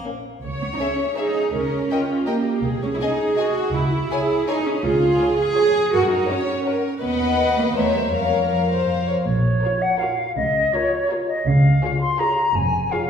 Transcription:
0.05 0.34 A#3 soft
0.05 0.33 C#4 soft
0.05 0.34 F5 soft
0.43 0.73 C#2 medium
0.43 1.13 C#5 medium
0.62 0.66 B3 medium
0.73 0.80 D#4 soft
0.79 1.17 C#4 medium
0.79 0.87 G#4 soft
0.79 0.87 C#5 soft
0.79 0.88 E5 soft
1.15 1.53 D#4 medium
1.15 1.24 G#4 soft
1.15 1.54 G#4 soft
1.15 1.23 C#5 soft
1.15 1.25 E5 soft
1.54 1.83 C#2 medium
1.54 2.26 C#4 medium
1.54 1.90 A#4 medium
1.91 2.27 F4 soft
1.91 1.99 A#4 soft
1.91 1.99 D#5 soft
1.91 1.99 G5 soft
2.26 2.63 A#3 medium
2.26 2.64 G4 soft
2.26 2.34 A#4 soft
2.26 2.34 D#5 soft
2.26 2.35 G5 soft
2.64 2.93 C2 medium
2.64 3.75 G#4 medium
2.83 2.87 C#4 medium
2.94 3.01 E4 soft
3.01 3.38 D#4 medium
3.01 3.09 G#4 soft
3.01 3.09 D#5 soft
3.01 3.09 G#5 soft
3.37 3.74 F#4 medium
3.37 3.46 G#4 soft
3.37 3.45 D#5 soft
3.37 3.46 G#5 soft
3.75 4.04 C#2 medium
3.75 4.10 E4 medium
3.75 4.48 E4 medium
4.11 4.83 G#4 medium
4.11 4.19 G#4 soft
4.11 4.20 C#5 soft
4.11 4.19 G#5 medium
4.47 4.65 D#4 medium
4.47 4.57 G#4 soft
4.47 4.56 C#5 soft
4.47 4.56 G#5 medium
4.65 4.84 C#4 medium
4.83 5.12 C#2 medium
4.83 5.38 F4 medium
4.83 5.91 G#4 medium
5.21 5.48 G#4 medium
5.21 5.48 C#5 medium
5.21 5.48 G#5 medium
5.38 5.92 G#4 medium
5.56 5.83 G#4 medium
5.56 5.83 C#5 medium
5.56 5.84 G#5 medium
5.92 6.21 F#2 medium
5.92 6.11 F#4 medium
5.92 6.29 A#4 medium
6.11 6.29 D#4 medium
6.28 6.66 C#4 medium
6.28 6.56 A#4 medium
6.28 6.56 C#5 medium
6.28 6.65 C#5 medium
6.28 6.57 F#5 medium
6.65 7.01 A#4 medium
6.65 6.93 A#4 medium
6.65 6.93 C#5 medium
6.65 6.93 F#5 medium
7.01 7.72 D#2 medium
7.01 7.53 B3 medium
7.01 7.72 B4 soft
7.01 7.74 B4 medium
7.01 7.71 D#5 medium
7.01 7.72 F#5 medium
7.58 7.65 A#3 medium
7.76 8.13 E2 soft
7.76 7.94 A3 medium
7.76 8.12 A#4 soft
7.76 8.13 C5 medium
7.76 8.12 C#5 soft
7.76 8.12 E5 soft
7.94 8.02 G3 medium
8.13 8.88 F2 soft
8.13 8.50 G3 medium
8.13 8.50 A#4 soft
8.13 9.06 A#4 soft
8.13 8.50 C#5 soft
8.13 8.50 F5 soft
8.51 8.88 F3 soft
8.51 8.69 A#4 soft
8.51 8.88 F5 soft
8.71 9.07 C5 medium
8.89 9.07 F2 soft
8.89 9.08 F5 soft
9.07 9.27 C5 medium
9.07 9.15 C#5 soft
9.26 9.56 A#1 medium
9.26 9.55 A#2 medium
9.26 9.83 C#5 medium
9.62 9.91 F4 medium
9.62 9.90 A#4 medium
9.62 9.91 C#5 medium
9.81 10.01 F#5 medium
9.99 10.28 F4 medium
9.99 10.27 A#4 medium
9.99 10.28 C#5 medium
9.99 10.35 F5 medium
10.35 10.66 C#2 medium
10.35 10.66 C#3 medium
10.35 10.75 D#5 medium
10.73 11.01 F4 medium
10.73 11.01 A#4 medium
10.73 11.10 C#5 medium
10.73 11.01 C#5 medium
11.09 11.37 F4 medium
11.09 11.37 A#4 medium
11.09 11.38 C#5 medium
11.27 11.48 D#5 medium
11.47 11.75 C#2 medium
11.47 11.76 C#3 medium
11.47 11.99 F5 medium
11.83 12.10 F4 medium
11.83 12.10 G#4 medium
11.83 12.10 C#5 medium
12.00 12.20 C6 medium
12.19 12.46 F4 medium
12.19 12.47 G#4 medium
12.19 12.47 C#5 medium
12.19 12.56 A#5 medium
12.55 12.85 F1 medium
12.55 12.85 F2 medium
12.55 12.93 G#5 medium
12.91 13.10 F4 medium
12.91 13.10 G#4 medium
12.91 13.10 C#5 medium
12.91 13.10 F5 medium

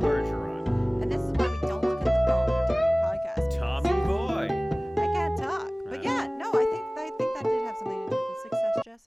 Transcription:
0.01 0.42 A1 medium
0.01 0.64 A2 medium
0.01 1.36 E3 medium
0.01 1.34 C#4 medium
0.01 1.34 G4 medium
0.01 1.34 A4 medium
0.44 muted upright bass stroke soft
0.66 1.32 G1 medium
0.66 1.10 B2 medium
1.11 1.35 C#3 medium
1.34 2.00 D2 medium
1.34 1.98 D3 medium
1.39 1.45 F#4 medium
1.39 1.60 D5 loud
1.63 1.74 F#4 medium
1.63 1.82 D5 medium
1.83 1.92 F#4 medium
1.83 2.04 D5 medium
2.01 2.67 B1 medium
2.01 2.65 D3 medium
2.06 2.27 E5 loud
2.27 2.40 C5 medium
2.27 2.47 E5 medium
2.47 2.58 C5 medium
2.47 2.69 E5 loud
2.69 3.10 E2 medium
2.69 3.32 E3 medium
2.69 3.13 E5 loud
3.13 muted upright bass stroke soft
3.37 4.02 C#2 medium
3.37 4.00 E3 medium
3.37 4.95 B4 soft
3.85 4.28 G4 loud
4.04 4.70 D2 medium
4.04 4.67 E3 medium
4.29 4.49 E4 medium
4.49 4.94 G4 medium
4.71 5.37 E2 medium
4.71 5.34 E3 medium
4.97 5.38 G#4 loud
5.38 6.01 A2 medium
5.38 7.85 G4 soft
6.04 6.68 A2 medium
6.04 8.14 C#4 soft
6.53 7.19 A4 loud
6.72 7.35 A2 medium
7.19 7.42 C5 medium
7.40 8.03 A2 medium
7.44 8.10 A4 medium
7.85 8.10 G4 soft
8.07 8.70 A2 medium
8.07 8.52 C5 medium
8.52 8.76 E5 medium
8.76 8.82 A2 medium
8.76 8.82 C#5 medium

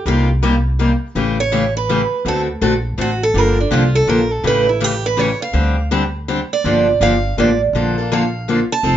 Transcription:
0.06 0.94 C2 medium
0.06 0.27 C3 medium
0.06 0.27 G3 medium
0.06 0.27 A#3 medium
0.06 0.28 D#4 medium
0.06 0.29 F4 medium
0.06 0.28 G4 medium
0.43 0.54 C3 medium
0.43 0.54 G3 medium
0.43 0.54 A#3 medium
0.43 0.54 D#4 medium
0.43 0.54 G4 loud
0.79 0.90 C3 medium
0.79 0.91 G3 medium
0.79 0.91 A#3 medium
0.79 0.91 D#4 medium
0.79 0.91 G4 medium
1.15 2.03 A1 medium
1.15 1.37 C#3 medium
1.15 1.37 E3 medium
1.15 1.37 A3 medium
1.15 1.37 C#4 medium
1.15 1.37 G4 medium
1.40 1.73 C#5 medium
1.52 1.63 C#3 medium
1.52 1.64 E3 medium
1.52 1.64 A3 medium
1.52 1.64 C#4 medium
1.52 1.64 G4 medium
1.77 2.23 B4 medium
1.89 2.00 C#3 medium
1.89 2.00 E3 medium
1.89 2.01 A3 medium
1.89 2.00 C#4 medium
1.89 2.01 G4 medium
2.25 2.54 D2 medium
2.25 2.47 D3 medium
2.25 2.47 A3 medium
2.25 2.47 C4 medium
2.25 2.47 F#4 medium
2.25 2.47 A4 medium
2.25 2.41 A4 medium
2.61 2.93 A#1 medium
2.61 2.73 D3 medium
2.61 2.73 A3 medium
2.61 2.73 C4 medium
2.61 2.73 F#4 loud
2.61 2.73 A4 loud
2.98 3.29 A1 medium
2.98 3.09 D3 medium
2.98 3.10 A3 medium
2.98 3.09 C4 medium
2.98 3.10 F#4 medium
2.98 3.22 F#4 medium
2.98 3.10 A4 medium
3.23 3.38 A4 medium
3.34 3.64 G1 medium
3.34 3.56 D3 medium
3.34 3.56 F3 medium
3.34 3.56 A#3 medium
3.34 3.56 D4 medium
3.34 3.56 G4 medium
3.34 3.58 A#4 loud
3.60 3.73 D4 soft
3.71 4.02 C2 medium
3.71 3.82 D3 medium
3.71 3.83 F3 medium
3.71 3.83 A#3 medium
3.71 3.83 D4 loud
3.71 3.94 F4 medium
3.71 3.83 G4 medium
3.95 4.08 A4 medium
4.07 4.39 A#1 medium
4.07 4.19 D3 medium
4.07 4.19 F3 medium
4.07 4.19 A#3 medium
4.07 4.19 D4 medium
4.07 4.20 G4 medium
4.07 4.32 A#4 medium
4.32 4.45 A4 medium
4.43 5.32 A1 medium
4.43 4.65 C#3 medium
4.43 4.66 E3 medium
4.43 4.65 A3 medium
4.43 4.66 C#4 medium
4.43 4.66 G4 medium
4.43 4.68 B4 medium
4.69 4.84 E4 medium
4.80 4.92 C#3 medium
4.80 4.92 E3 medium
4.80 4.92 A3 medium
4.80 4.93 C#4 medium
4.80 4.92 G4 medium
4.80 5.05 G4 medium
5.06 5.19 B4 medium
5.17 5.28 C#3 medium
5.17 5.29 E3 medium
5.17 5.29 A3 medium
5.17 5.29 C#4 medium
5.17 5.29 G4 medium
5.17 5.40 C#5 medium
5.42 5.88 F5 medium
5.53 6.42 D2 medium
5.53 5.75 D3 medium
5.53 5.75 G3 medium
5.53 5.75 C4 medium
5.53 5.75 D4 medium
5.53 5.75 G4 medium
5.91 6.02 D3 medium
5.91 6.02 G3 loud
5.91 6.02 C4 medium
5.91 6.03 D4 medium
5.91 6.03 G4 loud
6.28 6.39 D3 medium
6.28 6.39 G3 medium
6.28 6.39 C4 medium
6.28 6.39 D4 medium
6.28 6.39 G4 medium
6.53 6.99 D5 medium
6.64 6.93 G1 medium
6.64 6.86 D3 medium
6.64 6.86 F3 medium
6.64 6.86 A#3 medium
6.64 6.86 D4 medium
6.64 6.86 G4 medium
7.00 7.32 G1 medium
7.00 7.12 D3 medium
7.00 7.12 F3 medium
7.00 7.12 A#3 loud
7.00 7.13 D4 loud
7.00 7.13 G4 loud
7.00 7.36 F5 medium
7.37 7.68 A1 medium
7.37 7.49 D3 medium
7.37 7.49 F3 medium
7.37 7.49 A#3 medium
7.37 7.49 D4 medium
7.37 7.49 G4 medium
7.37 7.60 D5 medium
7.73 8.61 A#1 medium
7.73 7.95 D3 medium
7.73 7.96 F3 medium
7.73 7.96 A#3 medium
7.73 7.96 D4 medium
7.73 7.96 A4 medium
7.98 8.10 A#3 medium
7.98 8.10 D4 medium
7.98 8.11 A4 medium
8.12 8.22 D3 medium
8.12 8.22 F3 medium
8.12 8.22 A#3 loud
8.12 8.22 D4 loud
8.12 8.22 A4 medium
8.12 8.67 F5 medium
8.48 8.59 D3 medium
8.48 8.59 F3 medium
8.48 8.59 A#3 medium
8.48 8.59 D4 medium
8.48 8.59 A4 medium
8.72 8.96 A5 loud
8.83 8.96 F1 medium
8.83 8.96 F3 medium
8.83 8.96 C4 medium
8.83 8.96 D#4 medium
8.83 8.96 A4 medium

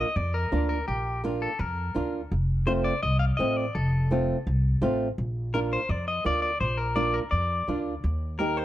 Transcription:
0.00 0.16 D#5 medium
0.16 0.45 F2 medium
0.16 0.35 D5 medium
0.34 0.68 A#4 medium
0.52 0.81 D2 medium
0.52 0.77 A#3 medium
0.52 0.77 D4 medium
0.52 0.78 F4 medium
0.69 0.87 A#4 medium
0.88 1.46 A#1 medium
0.88 1.21 G4 medium
1.24 1.49 A#3 medium
1.24 1.49 D4 medium
1.24 1.49 F4 medium
1.42 1.59 A4 medium
1.59 1.88 F2 medium
1.59 2.13 A#4 medium
1.94 2.25 D2 medium
1.94 2.20 A#3 medium
1.94 2.20 D4 medium
1.94 2.21 F4 medium
2.32 2.89 F1 medium
2.66 2.92 A3 medium
2.66 2.92 C4 medium
2.66 2.93 F4 medium
2.66 2.72 C5 medium
2.84 3.02 D5 medium
3.03 3.32 C2 medium
3.03 3.19 D#5 medium
3.19 3.24 F5 medium
3.37 3.68 A1 medium
3.37 3.64 A3 medium
3.37 3.64 C4 medium
3.37 3.65 F4 medium
3.37 3.57 D#5 medium
3.57 3.75 D5 medium
3.75 4.32 F1 medium
3.75 4.78 A4 medium
4.11 4.36 A3 medium
4.11 4.36 C4 medium
4.11 4.36 F4 medium
4.47 4.75 C2 medium
4.81 5.10 A1 medium
4.81 5.07 A3 medium
4.81 5.07 C4 medium
4.81 5.07 F4 medium
5.18 5.75 A#1 medium
5.54 5.79 A#3 medium
5.54 5.79 D4 medium
5.54 5.79 F4 medium
5.54 5.59 A#4 medium
5.73 5.89 C5 medium
5.89 6.18 F2 medium
5.89 6.07 D5 medium
6.08 6.26 D#5 medium
6.24 6.54 D2 medium
6.24 6.50 A#3 medium
6.24 6.50 D4 medium
6.24 6.50 F4 medium
6.24 6.41 D5 medium
6.42 6.60 D5 medium
6.60 7.18 A#1 medium
6.60 6.77 C5 medium
6.78 6.95 A#4 medium
6.95 7.21 A#3 medium
6.95 7.21 D4 medium
6.95 7.22 F4 medium
6.95 7.15 D5 medium
7.14 7.19 A#4 medium
7.31 7.61 F2 medium
7.31 7.81 D5 medium
7.68 7.97 D2 medium
7.68 7.93 A#3 medium
7.68 7.93 D4 medium
7.68 7.93 F4 medium
8.04 8.61 D#2 medium
8.39 8.64 A#3 medium
8.39 8.64 D#4 medium
8.39 8.64 G4 medium
8.39 8.57 A#4 medium
8.57 8.64 C5 medium

